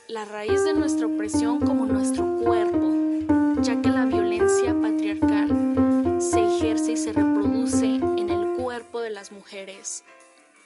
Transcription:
0, 0, Header, 1, 2, 480
1, 0, Start_track
1, 0, Tempo, 563910
1, 409, Time_signature, 7, 3, 24, 8
1, 2326, Tempo, 554529
1, 9113, End_track
2, 0, Start_track
2, 0, Title_t, "Felt piano"
2, 0, Program_c, 0, 0
2, 413, Note_on_c, 0, 67, 69
2, 593, Note_off_c, 0, 67, 0
2, 654, Note_on_c, 0, 63, 54
2, 1016, Note_off_c, 0, 63, 0
2, 1137, Note_on_c, 0, 62, 59
2, 1316, Note_off_c, 0, 62, 0
2, 1375, Note_on_c, 0, 60, 59
2, 1554, Note_off_c, 0, 60, 0
2, 1612, Note_on_c, 0, 60, 58
2, 1793, Note_off_c, 0, 60, 0
2, 1852, Note_on_c, 0, 65, 53
2, 2032, Note_off_c, 0, 65, 0
2, 2094, Note_on_c, 0, 65, 67
2, 2272, Note_off_c, 0, 65, 0
2, 2328, Note_on_c, 0, 63, 61
2, 2691, Note_off_c, 0, 63, 0
2, 2809, Note_on_c, 0, 62, 69
2, 2989, Note_off_c, 0, 62, 0
2, 3051, Note_on_c, 0, 60, 57
2, 3230, Note_off_c, 0, 60, 0
2, 3288, Note_on_c, 0, 60, 72
2, 3468, Note_off_c, 0, 60, 0
2, 3530, Note_on_c, 0, 65, 60
2, 3708, Note_off_c, 0, 65, 0
2, 3765, Note_on_c, 0, 67, 77
2, 3945, Note_off_c, 0, 67, 0
2, 4002, Note_on_c, 0, 63, 55
2, 4362, Note_off_c, 0, 63, 0
2, 4479, Note_on_c, 0, 62, 65
2, 4659, Note_off_c, 0, 62, 0
2, 4720, Note_on_c, 0, 60, 60
2, 4899, Note_off_c, 0, 60, 0
2, 4955, Note_on_c, 0, 60, 71
2, 5135, Note_off_c, 0, 60, 0
2, 5198, Note_on_c, 0, 65, 56
2, 5378, Note_off_c, 0, 65, 0
2, 5438, Note_on_c, 0, 65, 69
2, 5618, Note_off_c, 0, 65, 0
2, 5679, Note_on_c, 0, 63, 54
2, 6043, Note_off_c, 0, 63, 0
2, 6161, Note_on_c, 0, 62, 66
2, 6343, Note_off_c, 0, 62, 0
2, 6404, Note_on_c, 0, 60, 51
2, 6587, Note_off_c, 0, 60, 0
2, 6649, Note_on_c, 0, 60, 60
2, 6832, Note_off_c, 0, 60, 0
2, 6900, Note_on_c, 0, 65, 58
2, 7080, Note_off_c, 0, 65, 0
2, 7141, Note_on_c, 0, 65, 61
2, 7361, Note_off_c, 0, 65, 0
2, 9113, End_track
0, 0, End_of_file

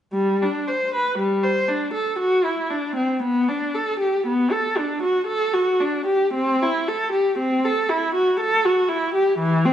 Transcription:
0, 0, Header, 1, 2, 480
1, 0, Start_track
1, 0, Key_signature, 1, "major"
1, 0, Tempo, 1071429
1, 57, Time_signature, 3, 2, 24, 8
1, 534, Tempo, 1025641
1, 2454, Tempo, 1048951
1, 3414, Tempo, 1010101
1, 4522, End_track
2, 0, Start_track
2, 0, Title_t, "Viola"
2, 0, Program_c, 0, 41
2, 59, Note_on_c, 0, 55, 67
2, 181, Note_off_c, 0, 55, 0
2, 189, Note_on_c, 0, 62, 54
2, 305, Note_on_c, 0, 72, 57
2, 306, Note_off_c, 0, 62, 0
2, 421, Note_off_c, 0, 72, 0
2, 425, Note_on_c, 0, 71, 56
2, 532, Note_on_c, 0, 55, 57
2, 535, Note_off_c, 0, 71, 0
2, 646, Note_on_c, 0, 72, 59
2, 650, Note_off_c, 0, 55, 0
2, 764, Note_on_c, 0, 62, 55
2, 769, Note_off_c, 0, 72, 0
2, 884, Note_on_c, 0, 69, 51
2, 887, Note_off_c, 0, 62, 0
2, 1004, Note_off_c, 0, 69, 0
2, 1004, Note_on_c, 0, 66, 67
2, 1119, Note_on_c, 0, 64, 56
2, 1124, Note_off_c, 0, 66, 0
2, 1243, Note_on_c, 0, 62, 57
2, 1244, Note_off_c, 0, 64, 0
2, 1362, Note_on_c, 0, 60, 49
2, 1365, Note_off_c, 0, 62, 0
2, 1482, Note_off_c, 0, 60, 0
2, 1487, Note_on_c, 0, 59, 63
2, 1606, Note_off_c, 0, 59, 0
2, 1609, Note_on_c, 0, 62, 56
2, 1730, Note_off_c, 0, 62, 0
2, 1732, Note_on_c, 0, 69, 54
2, 1849, Note_on_c, 0, 67, 53
2, 1853, Note_off_c, 0, 69, 0
2, 1971, Note_off_c, 0, 67, 0
2, 1975, Note_on_c, 0, 59, 59
2, 2088, Note_on_c, 0, 69, 62
2, 2094, Note_off_c, 0, 59, 0
2, 2210, Note_on_c, 0, 62, 57
2, 2213, Note_off_c, 0, 69, 0
2, 2330, Note_on_c, 0, 66, 55
2, 2333, Note_off_c, 0, 62, 0
2, 2445, Note_on_c, 0, 69, 66
2, 2450, Note_off_c, 0, 66, 0
2, 2564, Note_on_c, 0, 66, 61
2, 2565, Note_off_c, 0, 69, 0
2, 2687, Note_off_c, 0, 66, 0
2, 2688, Note_on_c, 0, 62, 57
2, 2807, Note_on_c, 0, 67, 58
2, 2811, Note_off_c, 0, 62, 0
2, 2932, Note_off_c, 0, 67, 0
2, 2933, Note_on_c, 0, 60, 66
2, 3056, Note_off_c, 0, 60, 0
2, 3061, Note_on_c, 0, 64, 60
2, 3180, Note_on_c, 0, 69, 58
2, 3181, Note_off_c, 0, 64, 0
2, 3292, Note_on_c, 0, 67, 57
2, 3298, Note_off_c, 0, 69, 0
2, 3410, Note_off_c, 0, 67, 0
2, 3412, Note_on_c, 0, 60, 64
2, 3532, Note_off_c, 0, 60, 0
2, 3536, Note_on_c, 0, 69, 66
2, 3654, Note_on_c, 0, 64, 60
2, 3658, Note_off_c, 0, 69, 0
2, 3775, Note_on_c, 0, 66, 56
2, 3777, Note_off_c, 0, 64, 0
2, 3894, Note_on_c, 0, 69, 73
2, 3895, Note_off_c, 0, 66, 0
2, 4013, Note_off_c, 0, 69, 0
2, 4013, Note_on_c, 0, 66, 63
2, 4127, Note_on_c, 0, 64, 68
2, 4135, Note_off_c, 0, 66, 0
2, 4248, Note_on_c, 0, 67, 60
2, 4251, Note_off_c, 0, 64, 0
2, 4364, Note_on_c, 0, 52, 76
2, 4369, Note_off_c, 0, 67, 0
2, 4487, Note_off_c, 0, 52, 0
2, 4489, Note_on_c, 0, 60, 65
2, 4522, Note_off_c, 0, 60, 0
2, 4522, End_track
0, 0, End_of_file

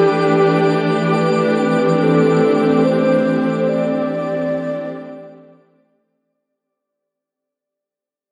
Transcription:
0, 0, Header, 1, 4, 480
1, 0, Start_track
1, 0, Tempo, 500000
1, 7983, End_track
2, 0, Start_track
2, 0, Title_t, "Synth texture"
2, 0, Program_c, 0, 99
2, 0, Note_on_c, 0, 86, 81
2, 6006, Note_off_c, 0, 86, 0
2, 7983, End_track
3, 0, Start_track
3, 0, Title_t, "Alto flute"
3, 0, Program_c, 1, 73
3, 0, Note_on_c, 1, 67, 79
3, 692, Note_off_c, 1, 67, 0
3, 1121, Note_on_c, 1, 71, 83
3, 1944, Note_on_c, 1, 69, 82
3, 1958, Note_off_c, 1, 71, 0
3, 2727, Note_on_c, 1, 72, 91
3, 2742, Note_off_c, 1, 69, 0
3, 3541, Note_on_c, 1, 74, 95
3, 3556, Note_off_c, 1, 72, 0
3, 5566, Note_off_c, 1, 74, 0
3, 7983, End_track
4, 0, Start_track
4, 0, Title_t, "String section"
4, 0, Program_c, 2, 48
4, 0, Note_on_c, 2, 52, 70
4, 0, Note_on_c, 2, 57, 58
4, 0, Note_on_c, 2, 62, 69
4, 0, Note_on_c, 2, 67, 62
4, 0, Note_on_c, 2, 71, 72
4, 1097, Note_off_c, 2, 71, 0
4, 1481, Note_on_c, 2, 60, 74
4, 5953, Note_off_c, 2, 57, 0
4, 5955, Note_off_c, 2, 52, 0
4, 5960, Note_off_c, 2, 62, 0
4, 5963, Note_off_c, 2, 67, 0
4, 5964, Note_off_c, 2, 60, 0
4, 7983, End_track
0, 0, End_of_file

